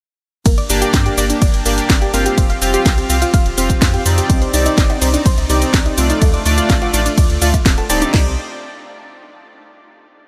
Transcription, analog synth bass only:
0.46 0.60 G1 loud
0.70 0.84 G1 medium
0.94 1.08 G2 medium
1.18 1.32 G1 loud
1.42 1.49 G1 loud
1.54 1.61 G1 medium
1.66 1.80 G1 loud
1.90 2.04 G1 loud
2.14 2.28 G1 medium
2.38 2.52 F1 medium
2.62 2.76 F1 loud
2.86 3.00 C2 loud
3.10 3.24 C2 loud
3.34 3.41 F1 medium
3.46 3.53 F1 medium
3.58 3.72 F1 loud
3.82 3.96 F2 medium
4.06 4.20 F2 medium
4.30 4.44 C2 loud
4.54 4.68 C2 medium
4.78 4.92 G1 medium
5.02 5.16 C2 loud
5.26 5.33 C2 loud
5.38 5.45 C2 medium
5.50 5.64 C2 loud
5.74 5.88 C2 loud
5.98 6.12 C2 medium
6.22 6.36 D2 medium
6.46 6.60 D2 loud
6.70 6.84 A1 loud
6.94 7.08 A1 loud
7.18 7.25 D2 medium
7.30 7.37 D2 medium
7.42 7.56 D2 loud
7.66 7.80 D1 medium
7.90 8.04 D1 medium
8.14 8.36 C2 loud

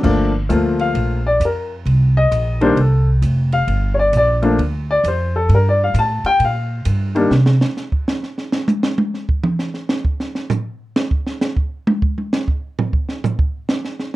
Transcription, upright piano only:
0.03 0.30 F3 medium
0.03 0.30 A3 medium
0.03 0.30 A#3 medium
0.03 0.31 D4 medium
0.49 1.18 F3 medium
0.49 1.18 A3 medium
0.49 1.19 A#3 medium
0.49 1.19 F4 medium
0.80 1.22 F5 medium
1.27 1.41 D5 medium
1.45 1.71 A#4 medium
2.17 2.59 D#5 medium
2.61 2.75 D#3 medium
2.61 2.75 G3 medium
2.61 2.75 A#3 medium
2.61 2.75 D4 medium
2.61 2.77 C5 medium
2.81 3.07 A4 medium
3.53 3.95 F5 medium
3.94 3.96 C#5 medium
3.99 4.14 D5 medium
4.17 4.34 D5 medium
4.42 4.57 F3 medium
4.42 4.57 A3 medium
4.42 4.57 A#3 medium
4.42 4.57 D4 medium
4.91 5.05 D5 medium
5.08 5.35 C5 medium
5.36 5.50 A4 medium
5.55 5.67 A#4 medium
5.69 5.81 D5 medium
5.84 5.97 F5 medium
5.99 6.26 A5 medium
6.26 6.41 G5 medium
6.45 7.22 F5 medium
7.15 7.30 D#3 medium
7.15 7.30 G3 medium
7.15 7.30 A#3 medium
7.15 7.30 D4 medium

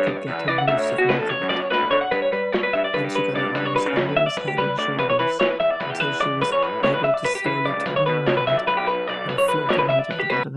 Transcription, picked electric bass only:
0.00 0.12 G2 medium
0.28 0.43 E2 medium
0.49 0.56 E3 medium
0.68 0.92 D2 medium
1.00 1.15 B2 medium
1.21 1.28 A1 medium
1.41 1.56 F#2 medium
1.71 1.86 D2 medium
1.91 1.99 D3 medium
2.12 2.20 G2 medium
2.32 2.40 G3 medium
2.54 2.61 G3 medium
2.74 2.81 G2 medium
2.94 3.25 G2 medium
3.34 3.50 G2 medium
3.55 3.86 G2 medium
3.86 3.98 C#3 medium
3.96 4.12 F#2 medium
4.58 4.66 G3 medium
4.78 4.86 D2 medium
4.88 4.96 D2 medium
4.99 5.07 E2 medium
5.20 5.27 E3 medium
5.41 5.48 E3 medium
5.60 5.68 E2 medium
5.81 6.12 E2 medium
6.22 6.37 E2 loud
6.43 6.73 E2 medium
6.73 6.83 A2 medium
6.83 6.99 D2 medium
7.46 7.53 E3 medium
7.67 7.74 B1 medium
7.76 7.84 C#2 medium
7.86 7.94 B1 medium
8.07 8.15 B2 medium
8.27 8.35 B2 medium
8.47 8.55 B1 medium
8.68 8.99 B1 medium
9.08 9.24 B1 medium
9.29 9.60 B1 loud
9.60 9.69 E2 medium
9.69 9.84 A1 medium
10.31 10.39 B2 medium

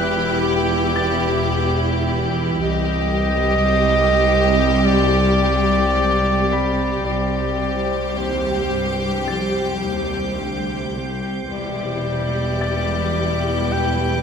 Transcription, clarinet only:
0.00 0.41 B4 medium
0.39 2.34 G4 medium
2.62 4.87 D#5 loud
4.85 7.05 D5 medium
7.06 8.19 D5 medium
8.18 10.95 C5 soft
11.49 13.74 D5 medium
13.73 14.23 G5 medium

